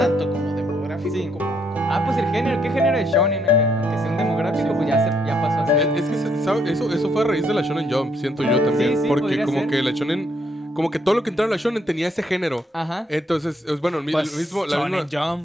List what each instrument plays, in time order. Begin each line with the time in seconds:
Already playing: nylon-string guitar G2 D3
0.00 nylon-string guitar B3, toy piano B4
0.35 nylon-string guitar D4
0.69 toy piano A4
1.05 toy piano F#4
1.40 nylon-string guitar G2, toy piano G4
1.76 nylon-string guitar E3
2.11 nylon-string guitar G3
2.45 nylon-string guitar B3
2.80 toy piano E5
3.13 toy piano D5
3.48 nylon-string guitar A2, toy piano D5
3.83 nylon-string guitar E3
4.18 nylon-string guitar A3, toy piano F#5
4.54 nylon-string guitar D4
4.91 nylon-string guitar A2, toy piano E5
5.28 nylon-string guitar E3
5.67 nylon-string guitar D3, toy piano D5
6.09 nylon-string guitar A3
6.51 nylon-string guitar F#4
6.96 nylon-string guitar A4
7.44 nylon-string guitar F#5
8.38 nylon-string guitar D3
8.43 nylon-string guitar A3, toy piano D5
8.48 nylon-string guitar D4
8.52 nylon-string guitar F#4
8.57 nylon-string guitar A4